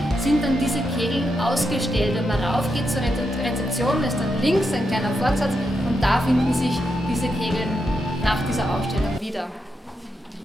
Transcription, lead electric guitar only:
0.00 0.11 G5 loud
0.12 0.81 F5 loud
0.85 1.59 D5 loud
1.59 2.14 C5 medium
2.15 2.66 C5 medium
2.71 3.81 D5 loud
3.82 4.55 D#5 loud
4.55 5.62 D5 medium
6.38 7.48 A5 medium
7.49 8.23 A5 loud
8.23 9.00 G5 loud
8.97 9.18 F5 loud

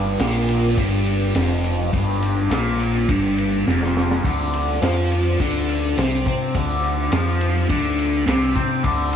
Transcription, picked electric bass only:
0.00 0.16 G1 loud
0.19 0.73 A#1 loud
0.77 1.31 G1 medium
1.35 1.89 F1 medium
1.93 2.47 G1 medium
2.50 3.04 A#1 loud
3.09 3.63 G1 loud
3.66 4.20 F1 medium
4.24 4.78 D2 loud
4.82 5.36 F2 loud
5.40 5.93 D2 loud
5.97 6.24 C2 medium
6.26 6.53 C3 medium
6.55 7.08 D2 medium
7.12 7.65 F2 loud
7.70 8.23 D2 medium
8.27 8.54 C2 medium
8.56 8.82 C3 loud
8.84 9.15 D2 loud

